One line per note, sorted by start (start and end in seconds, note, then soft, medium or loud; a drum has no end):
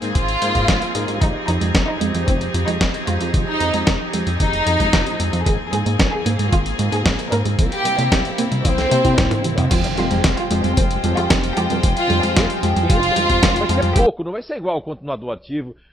0.00 0.13 G#2 medium
0.00 1.17 A#3 medium
0.00 9.67 C4 medium
0.00 5.42 G#4 medium
0.00 closed hi-hat soft
0.15 0.37 G#1 medium
0.15 1.11 F4 loud
0.15 kick loud
0.15 closed hi-hat medium
0.28 closed hi-hat soft
0.42 0.53 G#2 loud
0.42 0.52 A#3 medium
0.42 0.52 D#4 medium
0.42 0.52 G#4 medium
0.42 0.52 C5 medium
0.42 closed hi-hat medium
0.55 0.66 G#2 medium
0.55 0.72 A#3 medium
0.55 0.72 D#4 medium
0.55 0.72 G#4 medium
0.55 0.72 C5 medium
0.55 kick medium
0.55 closed hi-hat medium
0.68 0.79 G#1 medium
0.68 kick loud
0.68 snare loud
0.68 closed hi-hat medium
0.82 closed hi-hat soft
0.95 1.06 G#2 medium
0.95 1.12 A#3 medium
0.95 1.12 D#4 medium
0.95 1.12 G#4 medium
0.95 1.12 A#4 medium
0.95 closed hi-hat medium
1.08 1.19 G#2 medium
1.08 closed hi-hat soft
1.21 1.32 F1 loud
1.21 1.31 D#3 medium
1.21 5.42 F3 medium
1.21 1.43 D#4 medium
1.21 5.42 D#4 medium
1.21 5.42 G4 medium
1.21 kick loud
1.21 closed hi-hat medium
1.48 1.59 F2 medium
1.48 1.58 F3 medium
1.48 1.80 D#4 medium
1.48 closed hi-hat medium
1.61 1.72 F2 loud
1.61 1.67 G#3 medium
1.61 closed hi-hat medium
1.75 1.85 F1 medium
1.75 1.87 C4 medium
1.75 kick loud
1.75 snare loud
1.75 closed hi-hat medium
1.88 2.20 D#4 medium
2.01 2.12 F2 medium
2.01 2.14 G#3 loud
2.01 closed hi-hat medium
2.14 2.25 F2 medium
2.14 2.27 F3 medium
2.14 closed hi-hat soft
2.28 2.49 F1 medium
2.28 2.37 D#3 medium
2.28 2.60 C4 medium
2.28 kick loud
2.28 closed hi-hat medium
2.41 closed hi-hat soft
2.54 2.65 F2 loud
2.54 2.64 F3 medium
2.54 closed hi-hat medium
2.67 2.78 F2 medium
2.67 2.73 G#3 medium
2.67 2.99 D#4 medium
2.67 closed hi-hat soft
2.81 2.92 F1 medium
2.81 2.93 C4 loud
2.81 kick loud
2.81 snare loud
2.81 closed hi-hat medium
2.94 closed hi-hat soft
3.07 3.18 F2 loud
3.07 3.17 G#3 medium
3.07 3.39 F4 medium
3.07 closed hi-hat medium
3.21 3.31 F2 loud
3.21 3.33 F3 loud
3.21 closed hi-hat soft
3.34 3.45 F1 loud
3.34 3.44 D#3 medium
3.34 kick loud
3.34 closed hi-hat medium
3.47 3.90 D#4 medium
3.60 3.71 F2 medium
3.60 3.70 F3 medium
3.60 closed hi-hat medium
3.74 3.84 F2 loud
3.74 3.80 G#3 medium
3.74 closed hi-hat soft
3.87 3.98 F1 medium
3.87 4.00 C4 medium
3.87 kick loud
3.87 snare loud
3.87 closed hi-hat medium
4.13 4.24 F2 medium
4.13 4.26 G#3 loud
4.13 closed hi-hat medium
4.27 4.38 F2 medium
4.27 4.39 F3 loud
4.27 closed hi-hat soft
4.40 4.62 F1 medium
4.40 4.50 D#3 medium
4.40 5.36 D#4 loud
4.40 kick loud
4.40 closed hi-hat medium
4.53 closed hi-hat soft
4.67 4.77 F2 loud
4.67 4.76 F3 medium
4.67 closed hi-hat medium
4.80 4.91 F2 medium
4.80 4.86 G#3 medium
4.80 kick medium
4.80 closed hi-hat medium
4.93 5.04 F1 medium
4.93 5.06 C4 loud
4.93 kick loud
4.93 snare loud
4.93 closed hi-hat medium
5.07 closed hi-hat soft
5.20 5.30 F2 medium
5.20 5.29 G#3 medium
5.20 closed hi-hat medium
5.33 5.44 F2 loud
5.33 5.46 F3 loud
5.33 closed hi-hat soft
5.46 5.57 G#1 loud
5.46 5.56 D#3 medium
5.46 7.56 A#3 medium
5.46 7.56 G#4 medium
5.46 5.68 G#4 loud
5.46 kick loud
5.46 closed hi-hat medium
5.73 5.84 G#2 medium
5.73 5.83 G#3 medium
5.73 6.05 G#4 medium
5.73 closed hi-hat medium
5.86 5.97 G#2 loud
5.86 5.92 A#3 medium
5.86 closed hi-hat soft
5.99 6.10 G#1 medium
5.99 6.12 C4 medium
5.99 kick loud
5.99 snare loud
5.99 closed hi-hat medium
6.13 6.44 G#4 medium
6.26 6.37 G#2 medium
6.26 6.39 A#3 loud
6.26 closed hi-hat medium
6.39 6.50 G#2 medium
6.39 6.52 G#3 loud
6.39 closed hi-hat soft
6.52 6.74 G#1 medium
6.52 6.62 D#3 medium
6.52 6.84 F4 loud
6.52 kick loud
6.52 closed hi-hat medium
6.66 closed hi-hat soft
6.79 6.90 G#2 loud
6.79 6.89 G#3 medium
6.79 closed hi-hat medium
6.92 7.03 G#2 medium
6.92 6.98 A#3 medium
6.92 7.24 G#4 loud
6.92 closed hi-hat medium
7.05 7.16 G#1 medium
7.05 7.18 C4 loud
7.05 kick loud
7.05 snare loud
7.05 closed hi-hat medium
7.19 closed hi-hat soft
7.32 7.43 G#2 loud
7.32 7.42 A#3 medium
7.32 7.64 A#4 medium
7.32 closed hi-hat medium
7.45 7.56 G#2 loud
7.45 7.58 G#3 loud
7.45 closed hi-hat soft
7.59 7.69 C2 loud
7.59 7.68 E3 medium
7.59 9.69 A#3 medium
7.59 9.69 E4 medium
7.59 kick loud
7.59 closed hi-hat medium
7.72 8.14 G4 loud
7.72 closed hi-hat soft
7.85 7.96 C3 medium
7.85 7.95 G3 medium
7.85 closed hi-hat medium
7.98 8.09 C3 loud
7.98 8.04 A#3 medium
7.98 closed hi-hat medium
8.12 8.23 C2 medium
8.12 8.24 C4 medium
8.12 kick loud
8.12 snare loud
8.12 closed hi-hat medium
8.25 closed hi-hat soft
8.38 8.49 C3 medium
8.38 8.51 A#3 loud
8.38 closed hi-hat medium
8.51 8.62 C3 medium
8.51 8.64 G3 loud
8.51 closed hi-hat medium
8.65 8.86 C2 medium
8.65 8.74 E3 medium
8.65 9.60 C4 loud
8.65 kick loud
8.65 closed hi-hat medium
8.78 snare soft
8.78 closed hi-hat soft
8.91 9.02 C3 loud
8.91 9.01 A#3 loud
8.91 closed hi-hat medium
8.91 high tom medium
9.05 9.15 C3 medium
9.05 9.17 E4 loud
9.05 kick medium
9.05 closed hi-hat medium
9.18 9.29 C2 loud
9.18 9.30 E4 medium
9.18 kick loud
9.18 snare loud
9.18 closed hi-hat medium
9.18 mid tom medium
9.31 9.41 E4 medium
9.31 closed hi-hat soft
9.31 mid tom medium
9.44 9.55 C3 medium
9.44 9.57 E3 loud
9.44 closed hi-hat medium
9.58 9.69 C3 loud
9.58 9.70 C4 medium
9.58 closed hi-hat medium
9.58 mid tom medium
9.71 9.82 F1 loud
9.71 9.81 F3 medium
9.71 13.92 G#3 medium
9.71 9.92 F4 medium
9.71 13.92 F4 medium
9.71 14.06 C5 medium
9.71 13.92 G5 medium
9.71 kick loud
9.71 closed hi-hat medium
9.71 crash loud
9.71 impact medium
9.84 closed hi-hat soft
9.97 10.08 F2 medium
9.97 10.47 F3 medium
9.97 10.07 G3 medium
9.97 10.47 G#3 medium
9.97 10.47 C4 medium
9.97 10.29 F4 medium
9.97 10.47 G4 medium
9.97 closed hi-hat soft
10.11 10.22 F2 loud
10.11 10.17 G#3 medium
10.11 closed hi-hat soft
10.24 10.35 F1 medium
10.24 10.37 C4 medium
10.24 kick loud
10.24 snare loud
10.24 closed hi-hat loud
10.37 10.69 F4 medium
10.37 closed hi-hat soft
10.51 10.62 F2 loud
10.51 10.68 F3 medium
10.51 10.68 G#3 medium
10.51 10.63 G#3 loud
10.51 10.68 C4 medium
10.51 10.68 G4 loud
10.51 closed hi-hat medium
10.64 10.75 F2 medium
10.64 10.77 G3 loud
10.64 closed hi-hat soft
10.77 10.99 F1 medium
10.77 10.87 F3 medium
10.77 11.09 C4 loud
10.77 kick loud
10.77 closed hi-hat loud
10.91 closed hi-hat soft
11.04 11.15 F2 loud
11.04 11.14 F3 medium
11.04 11.14 G3 medium
11.04 11.14 G#3 medium
11.04 11.14 C4 medium
11.04 11.14 G4 medium
11.04 closed hi-hat medium
11.17 11.28 F2 medium
11.17 11.34 F3 medium
11.17 11.34 G#3 medium
11.17 11.23 G#3 medium
11.17 11.34 C4 medium
11.17 11.49 F4 loud
11.17 11.34 G4 medium
11.17 closed hi-hat soft
11.30 11.52 F1 loud
11.30 11.43 C4 loud
11.30 kick loud
11.30 snare loud
11.30 closed hi-hat loud
11.44 closed hi-hat soft
11.57 11.68 F2 medium
11.57 11.74 F3 medium
11.57 11.74 G#3 medium
11.57 11.67 G#3 medium
11.57 11.74 C4 medium
11.57 11.74 F4 loud
11.57 11.89 G4 medium
11.57 closed hi-hat medium
11.70 11.81 F2 loud
11.70 11.83 G3 loud
11.70 closed hi-hat soft
11.83 11.94 F1 loud
11.83 11.93 F3 medium
11.83 kick loud
11.83 closed hi-hat medium
11.97 12.39 F4 loud
11.97 closed hi-hat soft
12.10 12.21 F2 medium
12.10 12.60 F3 medium
12.10 12.20 G3 medium
12.10 12.60 G#3 medium
12.10 12.60 C4 medium
12.10 12.60 G4 medium
12.10 closed hi-hat soft
12.23 12.34 F2 loud
12.23 12.29 G#3 medium
12.23 closed hi-hat soft
12.37 12.47 F1 medium
12.37 12.49 C4 medium
12.37 kick loud
12.37 snare loud
12.37 closed hi-hat loud
12.50 closed hi-hat soft
12.63 12.74 F2 loud
12.63 12.80 F3 medium
12.63 12.80 G#3 medium
12.63 12.76 G#3 loud
12.63 12.80 C4 medium
12.63 12.80 G4 loud
12.63 closed hi-hat medium
12.76 12.87 F2 medium
12.76 12.89 G3 loud
12.76 closed hi-hat soft
12.90 13.11 F1 medium
12.90 12.99 F3 medium
12.90 13.85 F4 loud
12.90 kick loud
12.90 closed hi-hat loud
13.03 closed hi-hat soft
13.16 13.27 F2 loud
13.16 13.26 F3 medium
13.16 13.26 G3 medium
13.16 13.26 G#3 medium
13.16 13.26 C4 medium
13.16 13.26 G4 medium
13.16 closed hi-hat medium
13.29 13.40 F2 medium
13.29 13.47 F3 medium
13.29 13.47 G#3 medium
13.29 13.35 G#3 medium
13.29 13.47 C4 medium
13.29 13.47 G4 medium
13.29 kick medium
13.29 closed hi-hat soft
13.43 13.64 F1 loud
13.43 13.55 C4 loud
13.43 kick loud
13.43 snare loud
13.43 closed hi-hat loud
13.56 closed hi-hat soft
13.69 13.80 F2 loud
13.69 13.86 F3 medium
13.69 13.86 G#3 medium
13.69 13.79 G#3 medium
13.69 13.86 C4 medium
13.69 13.86 F4 loud
13.69 closed hi-hat medium
13.82 13.93 F2 loud
13.82 13.95 G3 loud
13.82 closed hi-hat soft
13.96 14.06 C2 loud
13.96 14.06 E3 medium
13.96 14.06 E4 medium
13.96 14.06 G4 medium
13.96 14.06 G4 loud
13.96 14.06 G5 medium
13.96 kick loud
13.96 closed hi-hat medium